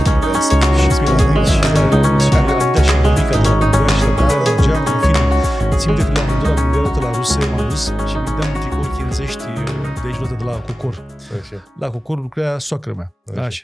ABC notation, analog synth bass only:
X:1
M:4/4
L:1/16
Q:"Swing 16ths" 1/4=106
K:G#phr
V:1 name="Analog synth bass" clef=bass
C,, z2 C,,3 z G,,,3 G,,,3 C,,3 | C,, z2 C,,3 z G,,,3 G,,,3 B,,, z2 | C,, z2 C,,3 z G,,,3 G,,,3 C,,3 | C,, z2 C,,3 z G,,,3 G,,,3 C,,3 |
C,, z2 C,,3 z G,,,3 G,,,3 C,,3 | C,, z2 C,,3 z G,,,3 C,, z2 G,,,3 |]